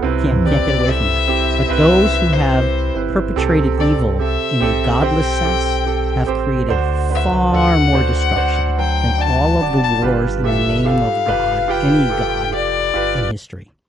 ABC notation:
X:1
M:4/4
L:1/16
Q:1/4=72
K:C
V:1 name="Violin"
z2 d2 e4 e3 c3 z2 | z2 d2 e4 g6 z2 | z2 e2 ^f3 f2 z g2 a3 a- | a z e2 f4 g4 d4 |]
V:2 name="Grand piano"
[CEB]2 [CEG]2 [CEA]2 [CEG]2 [CEB]2 [CEB]2 [CEc]2 [CEB]2 | [CGA]2 [CGA]2 [CGA]2 [CGA]2 [CGc]2 [CGA]2 [CGA]2 [CGc]2 | [D^Fc]2 [DFB]2 [DFA]2 [DFc]2 [DFc]2 [^F,Dc]2 [DFd]2 [DFd]2 | [FGB]2 [FGA]2 [FGA]2 [FGB]2 [FGB]2 [FGA]2 [FGd]2 [FGB]2 |]
V:3 name="Grand piano" clef=bass
C,6 z8 z2 | C,6 z8 z2 | D,6 z8 z2 | G,,6 z8 z2 |]
V:4 name="Sub bass" clef=bass
C,,3 B,,, C,,4 C,,6 G,,,2 | C,,3 C,,2 z B,,,8 A,,,2 | D,,3 C,, D,,4 D,,6 D,,,2 | G,,,3 G,,,2 z F,,,8 G,,,2 |]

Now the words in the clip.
Can't hmm. can't get away from that. But those who have perpetrated evil in a godless sense have created far more destruction than all of the wars in the name of God, any God in history.